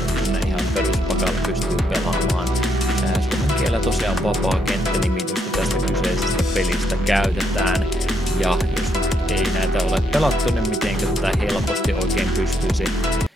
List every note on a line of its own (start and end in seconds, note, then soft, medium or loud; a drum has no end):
0.00 6.39 G3 medium
0.00 0.74 E4 medium
0.00 6.35 E4 medium
0.00 6.38 E4 medium
0.00 6.35 F#4 medium
0.00 0.92 A4 medium
0.00 0.74 B4 medium
0.00 0.74 E5 loud
0.00 1.34 E5 loud
0.08 0.58 E1 medium
0.08 open hi-hat medium
0.08 shaker soft
0.17 snare soft
0.25 closed hi-hat medium
0.25 shaker soft
0.34 shaker soft
0.42 kick loud
0.42 closed hi-hat medium
0.59 0.92 B1 loud
0.59 snare loud
0.59 closed hi-hat medium
0.59 shaker soft
0.68 kick medium
0.76 0.91 E4 medium
0.76 0.91 B4 medium
0.76 0.91 E5 loud
0.76 closed hi-hat medium
0.76 shaker soft
0.85 shaker medium
0.93 1.43 E1 medium
0.93 3.65 G4 medium
0.93 kick loud
0.93 closed hi-hat medium
0.93 shaker soft
1.10 closed hi-hat medium
1.10 shaker soft
1.19 shaker medium
1.28 snare loud
1.28 closed hi-hat medium
1.28 shaker soft
1.32 4.06 F#5 loud
1.36 snare soft
1.45 1.94 E1 loud
1.45 closed hi-hat medium
1.45 shaker soft
1.62 closed hi-hat medium
1.62 shaker soft
1.70 shaker soft
1.79 kick loud
1.79 closed hi-hat medium
1.96 2.28 E1 loud
1.96 snare loud
1.96 closed hi-hat medium
1.96 shaker soft
2.13 3.47 E4 medium
2.13 3.47 B4 medium
2.13 3.47 E5 loud
2.13 closed hi-hat medium
2.13 shaker soft
2.21 shaker medium
2.30 3.65 B1 loud
2.30 kick loud
2.30 closed hi-hat medium
2.30 shaker medium
2.47 closed hi-hat medium
2.47 shaker soft
2.55 shaker medium
2.64 snare loud
2.64 closed hi-hat medium
2.64 shaker soft
2.81 open hi-hat medium
2.81 shaker soft
2.89 snare soft
2.98 closed hi-hat medium
2.98 shaker soft
3.07 shaker soft
3.15 kick loud
3.15 closed hi-hat medium
3.32 snare loud
3.32 closed hi-hat medium
3.32 shaker soft
3.41 kick medium
3.49 4.83 E4 medium
3.49 4.83 B4 medium
3.49 4.83 E5 loud
3.49 closed hi-hat medium
3.49 shaker soft
3.58 shaker medium
3.66 4.16 E1 loud
3.66 6.38 B4 medium
3.66 kick loud
3.66 closed hi-hat loud
3.66 shaker medium
3.83 closed hi-hat medium
3.83 shaker soft
3.92 shaker medium
4.00 snare loud
4.00 closed hi-hat medium
4.00 shaker soft
4.05 6.41 B4 loud
4.09 snare soft
4.17 4.67 E1 medium
4.17 closed hi-hat medium
4.17 shaker soft
4.34 closed hi-hat medium
4.34 shaker soft
4.43 shaker soft
4.51 kick loud
4.51 closed hi-hat medium
4.68 5.01 E1 loud
4.68 snare loud
4.68 closed hi-hat medium
4.68 shaker soft
4.86 6.20 E4 medium
4.86 6.20 B4 medium
4.86 6.20 E5 loud
4.86 closed hi-hat medium
4.86 shaker soft
4.94 shaker medium
5.03 kick loud
5.03 closed hi-hat loud
5.03 shaker medium
5.20 closed hi-hat medium
5.20 shaker soft
5.28 shaker medium
5.37 snare loud
5.37 closed hi-hat medium
5.37 shaker medium
5.54 5.69 E1 loud
5.54 open hi-hat medium
5.54 shaker soft
5.62 snare soft
5.71 6.21 F#1 loud
5.71 closed hi-hat medium
5.71 shaker medium
5.79 shaker soft
5.88 closed hi-hat medium
6.05 snare loud
6.05 closed hi-hat loud
6.05 shaker medium
6.22 6.38 E1 medium
6.22 6.56 E4 medium
6.22 6.56 B4 medium
6.22 6.56 E5 loud
6.22 closed hi-hat medium
6.22 shaker soft
6.30 shaker medium
6.39 7.74 E1 medium
6.39 13.27 E4 medium
6.39 13.27 F#4 medium
6.39 11.82 G4 medium
6.39 kick loud
6.39 closed hi-hat loud
6.39 crash loud
6.39 shaker medium
6.56 closed hi-hat medium
6.56 shaker soft
6.65 shaker medium
6.73 snare loud
6.73 closed hi-hat loud
6.73 shaker soft
6.82 snare soft
6.90 13.27 G3 medium
6.90 closed hi-hat medium
6.90 shaker soft
7.07 closed hi-hat loud
7.07 shaker medium
7.16 shaker soft
7.21 12.68 F#5 medium
7.21 kick medium
7.21 closed hi-hat medium
7.41 snare loud
7.41 closed hi-hat loud
7.41 shaker medium
7.58 8.93 E4 medium
7.58 8.93 B4 medium
7.58 8.93 E5 loud
7.58 closed hi-hat medium
7.58 shaker soft
7.67 shaker medium
7.75 8.59 E1 loud
7.75 kick loud
7.75 closed hi-hat loud
7.75 shaker medium
7.92 closed hi-hat medium
7.92 shaker soft
8.01 shaker medium
8.09 snare loud
8.09 closed hi-hat medium
8.09 shaker soft
8.26 open hi-hat medium
8.26 shaker soft
8.43 closed hi-hat loud
8.43 shaker medium
8.52 shaker soft
8.60 8.76 E1 loud
8.60 kick loud
8.60 closed hi-hat medium
8.78 9.10 E1 loud
8.78 snare loud
8.78 closed hi-hat loud
8.78 shaker soft
8.86 kick medium
8.95 10.29 E4 medium
8.95 10.29 B4 medium
8.95 10.29 E5 loud
8.95 closed hi-hat medium
8.95 shaker soft
9.03 shaker medium
9.12 10.47 E1 loud
9.12 kick loud
9.12 closed hi-hat loud
9.12 shaker soft
9.29 closed hi-hat medium
9.29 shaker soft
9.37 shaker medium
9.46 snare loud
9.46 closed hi-hat medium
9.46 shaker soft
9.54 snare soft
9.63 closed hi-hat medium
9.63 shaker soft
9.80 closed hi-hat loud
9.80 shaker soft
9.88 shaker soft
9.97 kick loud
9.97 closed hi-hat medium
10.14 snare loud
10.14 closed hi-hat medium
10.14 shaker soft
10.31 11.65 E4 medium
10.31 11.65 B4 medium
10.31 11.65 E5 medium
10.31 closed hi-hat medium
10.31 shaker soft
10.40 shaker medium
10.48 10.64 E1 loud
10.48 kick loud
10.48 closed hi-hat loud
10.48 shaker soft
10.65 closed hi-hat medium
10.65 shaker soft
10.74 shaker medium
10.82 11.66 E1 loud
10.82 snare loud
10.82 closed hi-hat medium
10.82 shaker soft
10.99 open hi-hat medium
10.99 shaker soft
11.16 closed hi-hat medium
11.16 shaker soft
11.25 shaker soft
11.33 kick loud
11.33 closed hi-hat medium
11.50 snare loud
11.50 closed hi-hat medium
11.50 shaker soft
11.59 kick medium
11.67 11.82 E4 medium
11.67 11.82 B4 medium
11.67 11.82 E5 loud
11.67 closed hi-hat medium
11.67 shaker soft
11.76 shaker medium
11.84 13.19 E1 medium
11.84 13.27 A4 medium
11.84 kick loud
11.84 closed hi-hat medium
11.84 shaker soft
12.01 closed hi-hat medium
12.01 shaker soft
12.10 shaker medium
12.18 snare loud
12.18 closed hi-hat medium
12.18 shaker soft
12.27 snare soft
12.36 closed hi-hat medium
12.36 shaker soft
12.53 closed hi-hat medium
12.53 shaker soft
12.61 shaker soft
12.70 kick loud
12.70 closed hi-hat medium
12.87 snare loud
12.87 closed hi-hat medium
12.87 shaker soft
13.04 13.27 E4 medium
13.04 13.27 B4 medium
13.04 13.27 E5 loud
13.04 closed hi-hat medium
13.04 shaker soft
13.12 shaker medium
13.21 13.27 E1 medium
13.21 kick loud
13.21 closed hi-hat medium
13.21 shaker soft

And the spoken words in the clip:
ihan peruspakalla pystyy pelaamaan. Suomen kielellä tosiaan vapaa kenttä-nimitystä tästä kyseisestä pelistä käytetään, ja jos nyt ei näitä ole pelattu, niin miten tätä helposti oikein pystyisi